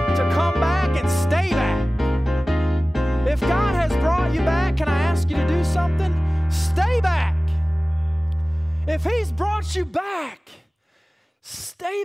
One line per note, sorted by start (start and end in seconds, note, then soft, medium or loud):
0.00 0.31 A#2 medium
0.00 1.27 F4 medium
0.00 1.27 G#4 medium
0.00 1.31 D5 loud
0.08 0.48 F2 medium
0.08 0.35 G#3 medium
0.08 0.35 C4 medium
0.08 0.36 D4 medium
0.08 0.36 F4 medium
0.08 0.36 G4 loud
0.55 0.96 D2 medium
0.55 0.69 G#3 medium
0.55 0.69 C4 medium
0.55 0.69 D4 medium
0.55 0.69 F4 medium
0.55 0.69 A#4 loud
0.83 0.93 G#3 medium
0.83 0.93 C4 medium
0.83 0.93 D4 medium
0.83 0.93 F4 medium
0.83 0.94 C5 medium
1.03 1.44 F2 medium
1.03 1.31 G#3 medium
1.03 1.31 C4 medium
1.03 1.31 D4 medium
1.03 1.31 F4 medium
1.03 1.31 G#4 loud
1.51 1.74 G#1 medium
1.51 2.23 G#2 medium
1.51 1.79 G#3 loud
1.51 1.79 C4 loud
1.51 1.79 D#4 loud
1.51 1.80 F4 loud
1.51 1.80 C5 loud
1.79 1.96 A#1 medium
1.99 2.40 C2 medium
1.99 2.13 G#3 loud
1.99 2.13 C4 medium
1.99 2.13 D#4 medium
1.99 2.13 F4 medium
1.99 2.13 A#4 loud
2.26 2.37 G#3 medium
2.26 2.37 C4 medium
2.26 2.37 D#4 medium
2.26 2.37 F4 medium
2.26 2.37 C5 medium
2.47 2.88 D#2 loud
2.47 2.75 G#3 loud
2.47 2.75 C4 medium
2.47 2.75 D#4 medium
2.47 2.75 F4 medium
2.47 2.75 D#5 loud
2.94 3.36 B1 loud
2.94 3.23 G#3 medium
2.94 3.23 C4 medium
2.94 3.23 D#4 medium
2.94 3.23 F4 medium
2.94 3.23 C5 loud
3.42 3.67 A#1 loud
3.42 4.14 A#2 medium
3.42 3.70 G#3 loud
3.42 3.70 C4 loud
3.42 3.70 D4 loud
3.42 3.71 F4 loud
3.42 3.71 A#4 loud
3.70 3.88 G#1 loud
3.90 4.14 C2 medium
3.90 4.05 G#3 medium
3.90 4.05 C4 medium
3.90 4.05 D4 medium
3.90 4.05 F4 medium
3.90 4.05 A#4 loud
4.18 4.36 A#1 medium
4.18 4.29 G#3 medium
4.18 4.29 C4 medium
4.18 4.29 D4 medium
4.18 4.29 F4 medium
4.18 4.29 A#4 medium
4.38 4.80 C2 loud
4.38 4.67 G#3 medium
4.38 4.67 C4 medium
4.38 4.67 D4 medium
4.38 4.67 F4 medium
4.38 4.67 G4 loud
4.87 5.28 E2 medium
4.87 5.15 G#3 medium
4.87 5.15 C4 medium
4.87 5.15 D4 medium
4.87 5.15 F4 medium
4.87 5.16 G4 medium
5.33 9.83 D#2 medium
5.33 9.84 D#2 loud
5.33 9.81 G3 medium
5.33 9.82 D#4 medium
5.33 9.84 F4 medium
5.37 9.85 C5 medium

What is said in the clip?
to come back and stay back. If God has brought you back, can I ask you to do something? Stay back. If He's brought you back, stay